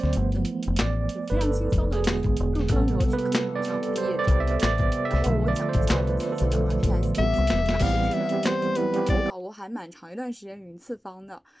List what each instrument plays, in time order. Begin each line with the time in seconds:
Already playing: tine electric piano F#3 A#3 C4 C5 D5
0.03 fingered electric bass D2, snare
0.13 fingered electric bass G1, tine electric piano F3 A3 B3, closed hi-hat
0.32 closed hi-hat
0.45 closed hi-hat
0.63 closed hi-hat
0.67 fingered electric bass F1
0.76 tine electric piano D5, snare, clap, closed hi-hat
0.81 fingered electric bass A1
1.09 closed hi-hat
1.28 fingered electric bass G1, tine electric piano B4, closed hi-hat
1.41 tine electric piano A4, closed hi-hat
1.72 fingered electric bass F1, kick, closed hi-hat
1.92 tine electric piano G#4, closed hi-hat
2.04 tine electric piano D3 G#3 B3, snare, closed hi-hat
2.08 fingered electric bass E1, clap
2.23 fingered electric bass G#1, kick, closed hi-hat
2.37 fingered electric bass E1, closed hi-hat
2.55 closed hi-hat
2.59 snare
2.68 fingered electric bass A1, analog synth pad C3 B3 G4 A4, tine electric piano C3 G3 B3 A4, kick, closed hi-hat
2.88 closed hi-hat
3.00 kick, closed hi-hat
3.13 tine electric piano B4
3.19 closed hi-hat
3.32 snare, clap, closed hi-hat
3.55 tine electric piano D5
3.65 snare, closed hi-hat
3.83 closed hi-hat
3.96 tine electric piano C5, closed hi-hat
4.19 tine electric piano D5
4.27 fingered electric bass C2, kick, closed hi-hat
4.40 tine electric piano E5
4.47 closed hi-hat
4.60 fingered electric bass A1, tine electric piano D5, snare, closed hi-hat
4.64 clap
4.78 kick, closed hi-hat
4.92 closed hi-hat
5.05 tine electric piano E5
5.11 fingered electric bass C2, closed hi-hat
5.15 snare
5.24 fingered electric bass B1, analog synth pad D3 F4 A4, tine electric piano D3 F3 A3, closed hi-hat
5.48 tine electric piano D5
5.56 closed hi-hat
5.69 tine electric piano C5
5.73 fingered electric bass A1, kick, closed hi-hat
5.87 fingered electric bass C2, tine electric piano B4, snare, clap, closed hi-hat
6.07 closed hi-hat
6.20 snare, closed hi-hat
6.32 tine electric piano A4
6.38 fingered electric bass B1, closed hi-hat
6.52 tine electric piano D3 F3 A3, closed hi-hat
6.70 closed hi-hat
6.83 fingered electric bass A1, kick, closed hi-hat
7.03 closed hi-hat
7.15 analog synth pad C3 B3 G4, tine electric piano C3 G3 B3, soprano saxophone E5, closed hi-hat
7.19 fingered electric bass A1
7.34 closed hi-hat
7.38 fingered electric bass C2
7.47 snare, closed hi-hat
7.52 fingered electric bass E1
7.66 snare, closed hi-hat
7.80 fingered electric bass A1, tine electric piano E3 G3 B3 C4, soprano saxophone F5, kick, closed hi-hat, crash
8.11 soprano saxophone E5, closed hi-hat
8.29 tine electric piano G3 B3 C4, closed hi-hat
8.34 tine electric piano G4
8.43 soprano saxophone C5, snare, clap, closed hi-hat
8.62 closed hi-hat
8.75 tine electric piano G3 B3 C4 E4, soprano saxophone B4, closed hi-hat
8.94 tine electric piano G3 B3 C4 G4, closed hi-hat
9.06 soprano saxophone D5, kick, closed hi-hat